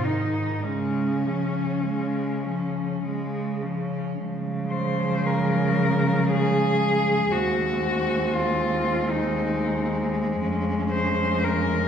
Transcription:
0.00 0.50 G#2 soft
0.00 0.63 D#3 soft
0.00 0.64 D#4 soft
0.00 0.65 D#4 soft
0.63 1.71 C#3 soft
0.63 1.26 G#3 soft
0.63 3.03 C#4 medium
1.24 1.87 F3 soft
1.24 1.85 C#4 soft
1.83 2.90 C#3 soft
1.83 2.45 G#3 soft
1.83 2.46 G#3 soft
2.44 3.03 F3 soft
2.44 3.02 C#4 soft
3.03 4.05 C#3 soft
3.03 3.64 G#3 soft
3.62 4.17 F3 soft
3.62 4.18 C#4 soft
4.17 7.28 C#3 medium
4.17 7.29 F3 medium
4.17 7.29 G#3 medium
4.71 5.27 C5 medium
5.26 6.31 A#4 medium
6.31 7.34 G#4 medium
7.31 10.37 D#2 medium
7.31 11.87 G#3 medium
7.31 10.37 C4 medium
7.31 8.34 F#4 medium
8.33 9.12 F4 medium
9.11 9.89 D#4 medium
10.41 11.87 F2 medium
10.41 11.87 C#4 medium
10.92 11.46 C5 medium
11.44 11.87 A#4 medium

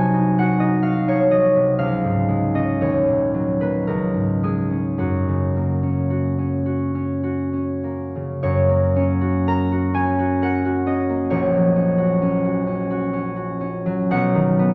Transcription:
0.00 1.82 C2 medium
0.00 1.54 C3 soft
0.00 1.30 F#3 soft
0.00 0.12 D#4 soft
0.00 0.38 F#4 soft
0.00 0.59 D#5 medium
0.00 0.37 F#5 medium
0.00 0.69 G#5 medium
0.00 1.82 A5 medium
0.13 0.60 D#4 soft
0.39 0.82 F#4 soft
0.39 1.84 F#5 medium
0.60 1.07 D#4 soft
0.60 0.99 D#5 medium
0.83 1.83 F#4 soft
0.83 1.23 F5 medium
1.08 1.83 D#4 soft
1.08 1.48 C#5 medium
1.30 1.83 F#3 soft
1.30 1.83 D#5 medium
1.55 1.83 C3 soft
1.79 2.84 C#2 soft
1.79 2.84 F5 medium
2.04 2.85 G#2 soft
2.29 2.84 G#3 soft
2.54 4.69 C#4 soft
2.54 2.98 D#5 medium
2.81 3.90 D#2 soft
2.81 6.72 C#5 medium
3.08 3.91 A#2 soft
3.34 3.91 F#3 soft
3.61 3.91 A#3 soft
3.61 4.06 B4 medium
3.87 5.03 C#2 soft
3.87 4.81 A#4 medium
4.14 5.02 G#2 soft
4.43 5.03 G#3 soft
4.43 5.03 G#4 medium
4.70 5.82 C#4 soft
4.98 8.42 F#2 soft
4.98 6.09 F#4 soft
5.28 8.14 C#3 soft
5.57 7.82 A#3 soft
5.83 6.37 C#4 soft
6.10 6.64 F#4 soft
6.38 6.94 C#4 soft
6.66 7.22 F#4 soft
6.95 7.52 C#4 soft
7.23 9.20 F#4 soft
7.53 8.95 C#4 soft
7.84 8.68 A#3 soft
8.15 8.46 C#3 soft
8.43 11.35 F#2 medium
8.43 11.29 C#5 medium
8.69 11.08 A#3 soft
8.96 9.93 C#4 medium
9.21 9.71 F#4 soft
9.47 10.41 A#4 medium
9.47 13.38 A#5 medium
9.72 10.18 F#4 soft
9.94 10.85 C#4 soft
9.94 10.71 G#5 medium
10.19 10.64 F#4 soft
10.42 14.16 A#4 soft
10.42 14.10 F#5 medium
10.65 11.97 F#4 soft
10.86 11.74 C#4 medium
10.86 11.63 D#5 medium
11.09 14.15 A#3 soft
11.30 14.15 A#1 medium
11.30 14.14 C#5 medium
11.53 13.85 F#3 soft
11.76 12.21 C#4 medium
11.98 12.44 F#4 medium
12.22 12.66 C#4 medium
12.45 12.89 F#4 soft
12.67 13.12 C#4 soft
12.90 13.35 F#4 medium
13.13 13.59 C#4 medium
13.36 14.74 F#4 soft
13.61 14.14 C#4 medium
13.86 14.74 F#3 medium
14.11 14.74 B1 medium
14.11 14.74 F#5 medium
14.35 14.74 D#3 medium
14.59 14.74 B3 medium

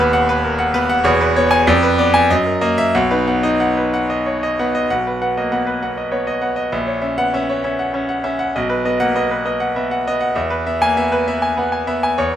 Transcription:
0.00 1.01 D#1 loud
0.00 1.02 D#2 loud
0.00 0.74 B3 loud
0.00 0.29 B4 loud
0.00 0.13 F#5 loud
0.13 0.38 F#5 loud
0.29 0.54 B4 loud
0.44 0.60 A#4 medium
0.59 0.84 F#5 loud
0.74 0.99 B3 loud
0.74 0.99 B4 loud
0.90 1.05 F#5 loud
1.03 1.64 E1 loud
1.03 1.64 E2 loud
1.03 1.29 C#5 medium
1.21 1.45 B4 medium
1.36 1.61 B3 medium
1.36 1.61 C#5 loud
1.51 1.66 G#5 loud
1.67 2.28 F2 loud
1.67 1.92 D5 medium
1.83 2.08 B4 medium
1.98 2.23 B3 medium
1.98 2.23 D5 loud
2.14 2.29 G#5 loud
2.30 2.93 F#2 medium
2.30 2.55 D#5 loud
2.46 2.71 A#4 medium
2.61 2.87 A#3 medium
2.61 2.87 D#5 medium
2.78 2.94 E5 loud
2.95 4.87 B1 loud
2.95 3.21 F#5 loud
3.11 3.38 D#4 medium
3.11 3.37 B4 medium
3.27 3.54 B3 medium
3.27 3.54 F#5 medium
3.43 3.70 D#4 medium
3.43 3.70 D#5 medium
3.60 3.87 F#5 medium
3.77 4.04 B4 medium
3.94 4.20 F#5 medium
4.10 4.36 D#5 medium
4.26 4.42 C#5 medium
4.43 4.68 D#5 medium
4.59 4.84 B3 medium
4.59 4.84 F#5 medium
4.75 4.90 D#5 medium
4.90 6.69 B1 medium
4.90 5.15 F#5 loud
5.07 5.31 B4 medium
5.22 5.46 B3 medium
5.22 5.46 F#5 medium
5.37 5.52 A#3 medium
5.37 5.62 D#5 medium
5.52 5.76 B3 medium
5.52 5.76 F#5 medium
5.67 5.91 B4 medium
5.83 6.07 B3 medium
5.83 6.07 F#5 medium
5.98 6.22 D#5 medium
6.12 6.36 B3 medium
6.12 6.27 C#5 medium
6.27 6.51 D#5 medium
6.42 6.66 B3 medium
6.42 6.66 F#5 medium
6.56 6.72 D#5 medium
6.72 8.51 A#1 medium
6.72 6.97 E5 medium
6.87 7.12 C#5 medium
7.02 7.27 C#4 medium
7.02 7.27 E5 medium
7.18 7.33 B3 medium
7.18 7.42 F#5 loud
7.34 7.58 C#4 medium
7.34 7.58 E5 medium
7.49 7.74 C#5 medium
7.64 7.89 C#4 medium
7.64 7.88 E5 medium
7.79 8.03 F#5 medium
7.94 8.18 C#4 medium
7.94 8.09 E5 medium
8.09 8.33 F#5 medium
8.24 8.48 C#4 medium
8.24 8.48 E5 medium
8.39 8.55 F#5 medium
8.56 10.33 B1 medium
8.56 8.80 D#5 medium
8.70 8.94 B4 medium
8.85 9.09 B3 medium
8.85 9.10 D#5 medium
9.00 9.15 A#3 medium
9.00 9.25 F#5 loud
9.15 9.40 B3 medium
9.15 9.40 D#5 medium
9.31 9.55 B4 medium
9.45 9.70 B3 medium
9.45 9.70 D#5 medium
9.60 9.85 F#5 medium
9.76 10.00 B3 medium
9.76 9.91 E5 medium
9.91 10.15 F#5 medium
10.07 10.31 B3 medium
10.07 10.31 D#5 medium
10.21 10.36 F#5 medium
10.35 12.13 E2 medium
10.35 10.60 E5 medium
10.50 10.75 B4 medium
10.67 10.91 B3 medium
10.67 10.91 E5 medium
10.81 10.97 A#3 medium
10.81 11.06 G#5 loud
10.97 11.21 B3 medium
10.97 11.21 E5 medium
11.12 11.36 B4 medium
11.28 11.52 B3 medium
11.28 11.52 E5 medium
11.42 11.67 G#5 medium
11.57 11.82 B3 medium
11.57 11.73 F#5 medium
11.72 11.97 G#5 medium
11.87 12.12 B3 medium
11.87 12.12 E5 medium
12.03 12.18 G#5 medium
12.18 12.37 E2 medium
12.18 12.37 C#5 medium
12.33 12.37 A#4 medium

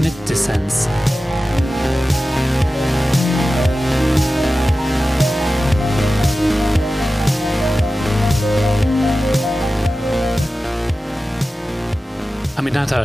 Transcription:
0.00 0.66 D#3 medium
0.00 0.19 C#4 medium
0.06 0.41 G5 medium
0.27 0.62 G4 medium
0.49 0.70 G5 medium
0.69 3.12 A#2 medium
0.90 1.23 G#5 medium
1.10 1.44 C#5 medium
1.30 1.64 G#5 medium
1.50 1.84 C#4 medium
1.72 2.05 G#5 medium
1.92 2.26 C#5 medium
2.12 2.46 G#5 medium
2.33 2.54 A#5 medium
2.54 2.87 G#5 medium
2.74 3.07 C#5 medium
2.94 3.15 G#5 medium
3.15 5.54 F3 medium
3.36 3.68 G#5 medium
3.56 3.88 D#5 medium
3.76 4.08 G#5 medium
3.97 4.29 D#4 medium
4.17 4.49 G#5 medium
4.36 4.69 D#5 medium
4.57 4.89 G#5 medium
4.78 4.98 A#5 medium
4.99 5.31 G#5 medium
5.19 5.51 D#5 medium
5.40 5.59 G#5 medium
5.59 7.96 C#3 medium
5.80 6.11 F5 medium
6.00 6.32 D#5 medium
6.19 6.51 F5 medium
6.39 6.71 D#4 medium
6.59 6.92 F5 medium
6.80 7.12 D#5 medium
7.00 7.32 F5 medium
7.19 7.40 G5 medium
7.40 7.72 F5 medium
7.61 7.92 D#5 medium
7.82 8.01 F5 medium
8.01 10.38 G#2 medium
8.22 8.54 F5 medium
8.42 8.74 C5 medium
8.63 8.94 F5 medium
8.83 9.14 C4 medium
9.03 9.34 F5 medium
9.22 9.54 C5 medium
9.43 9.75 F5 medium
9.62 9.82 G5 medium
9.82 10.14 F5 medium
10.02 10.33 C5 medium
10.22 10.41 F5 medium
10.40 10.46 D#3 medium

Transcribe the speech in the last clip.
mit Dissens. Aminata,